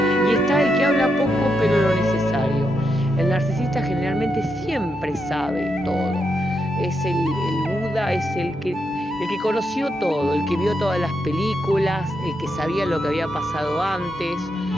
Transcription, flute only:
0.00 0.37 B4 loud
0.36 0.55 D5 medium
0.53 0.93 E5 loud
0.91 1.26 D5 medium
1.27 2.73 C#5 loud
3.17 3.52 D5 medium
3.50 3.59 G5 soft
3.57 4.72 F#5 medium
4.70 5.11 A5 medium
5.10 5.42 F#5 medium
5.42 5.48 F#5 soft
5.47 5.79 E5 medium
5.77 5.83 G5 soft
5.82 6.15 F#5 medium
6.14 6.22 A5 soft
6.21 6.60 G5 medium
6.58 6.95 A5 medium
6.96 7.28 A5 medium
7.27 7.33 C#6 medium
7.31 7.67 B5 medium
7.66 8.05 E5 medium
8.03 8.48 G5 medium
8.73 9.12 A5 medium
9.11 9.48 B5 medium
9.46 9.82 A5 medium
9.81 10.13 G5 medium
10.11 10.18 B5 soft
10.17 10.47 A5 medium
10.48 10.57 C#6 medium
10.55 10.93 B5 medium
10.92 11.30 C#6 medium
11.31 11.72 C#6 medium
11.71 12.11 A5 medium
12.10 12.48 B5 medium
12.46 12.88 D6 medium
12.86 13.17 E6 medium
13.17 13.26 E6 soft
13.24 13.61 D6 medium
13.61 13.96 D6 medium
14.00 14.44 C#6 medium
14.73 14.77 B5 medium

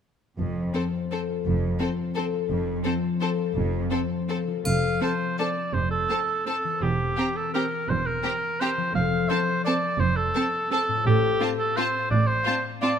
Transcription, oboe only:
4.65 4.99 F5 medium
5.02 5.38 C5 soft
5.39 5.75 D5 medium
5.73 5.90 C5 medium
5.91 6.45 A4 medium
6.46 6.83 A4 medium
6.82 7.38 G4 medium
7.36 7.53 A4 medium
7.53 7.90 A#4 medium
7.89 8.08 C5 medium
8.06 8.61 A#4 medium
8.60 8.94 C5 medium
8.95 9.30 F5 medium
9.29 9.64 C5 medium
9.64 10.01 D5 medium
10.00 10.18 C5 medium
10.16 10.71 A4 medium
10.71 11.05 A4 medium
11.06 11.43 G4 medium
11.58 11.78 A4 medium
11.77 12.10 C5 medium
12.10 12.28 D5 medium
12.27 12.63 C5 medium
12.81 12.98 D5 medium

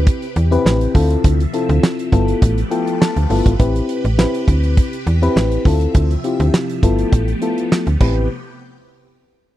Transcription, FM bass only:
0.00 0.10 D2 medium
0.36 0.58 E2 loud
0.66 0.87 A1 loud
0.95 1.16 D2 loud
1.24 1.46 D2 loud
1.69 1.79 D2 loud
2.12 2.34 G1 loud
2.42 2.64 A1 loud
3.16 3.27 D2 medium
3.30 3.42 G1 medium
3.46 3.56 G#1 medium
3.60 3.81 A1 loud
4.05 4.26 A1 loud
4.48 4.81 D2 medium
5.07 5.28 E2 medium
5.36 5.58 A1 loud
5.65 5.87 D2 loud
5.95 6.16 D2 loud
6.40 6.50 D2 loud
6.83 7.05 G1 medium
7.12 7.34 A1 loud
7.87 7.97 D2 medium
8.01 8.28 A1 loud

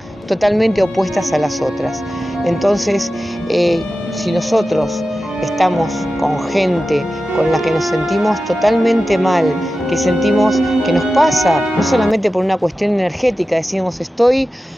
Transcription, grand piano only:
0.00 0.51 A#2 soft
0.00 0.55 F3 soft
0.00 0.23 A#3 soft
0.00 0.55 F4 soft
0.23 0.52 A#3 soft
0.51 3.61 A#2 soft
0.79 1.23 F3 soft
1.06 1.49 F4 soft
1.33 1.75 C#5 soft
1.59 2.00 F4 soft
1.83 2.25 F5 soft
2.10 2.52 C#6 soft
2.34 2.77 F5 soft
2.61 3.03 F4 soft
2.88 3.29 C#5 soft
3.13 3.55 F4 soft
3.40 3.66 F3 soft
3.66 5.70 C2 soft
3.91 4.34 A3 soft
4.19 4.61 D#4 soft
4.44 4.86 C5 soft
4.71 5.13 A4 medium
4.97 5.38 D#5 soft
5.23 5.64 C6 soft
5.48 5.74 D#5 medium
5.73 6.73 C#2 medium
6.00 6.40 F3 soft
6.24 6.65 F4 soft
6.50 6.76 A#4 soft
6.76 9.77 C#2 medium
7.02 7.43 F3 medium
7.28 7.69 F4 soft
7.53 7.94 G#4 soft
7.79 8.20 F4 medium
8.04 8.45 F5 soft
8.30 8.71 G#5 medium
8.56 8.96 F5 medium
8.82 9.22 F4 medium
9.06 9.46 G#4 medium
9.31 9.71 F4 medium
9.56 9.80 F3 medium
9.79 11.72 D#2 medium
10.04 10.44 F#3 medium
10.29 10.68 D#4 medium
10.54 10.94 F#4 medium
10.79 11.18 D#4 medium
11.03 11.43 D#5 medium
11.29 11.68 F#5 medium
11.52 11.77 D#5 medium
11.77 12.11 F2 medium
12.01 12.11 G#3 medium

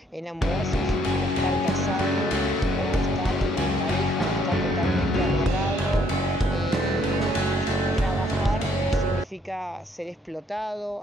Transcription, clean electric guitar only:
0.42 2.93 F#2 medium
1.05 2.97 G#4 medium
1.37 2.62 C#4 medium
1.69 2.30 F#3 medium
1.99 3.57 A3 medium
2.31 3.89 F#3 soft
2.63 3.87 C#4 medium
2.94 4.52 F#2 medium
3.58 5.15 G#4 medium
3.89 5.14 C#4 medium
4.21 4.82 F#3 medium
4.52 5.46 A3 medium
4.83 5.46 F#3 medium
5.15 5.46 C#4 medium
5.46 7.04 F#2 medium
5.78 6.40 F#3 medium
6.10 7.02 C#4 medium
6.41 7.35 F#3 medium
6.72 7.66 A3 medium
7.03 8.60 C#4 medium
7.35 8.29 F#3 medium
7.67 9.23 A3 medium
7.98 9.24 F#2 medium
8.30 8.92 F#3 medium
8.61 9.24 C#4 medium
8.93 9.24 F#3 medium

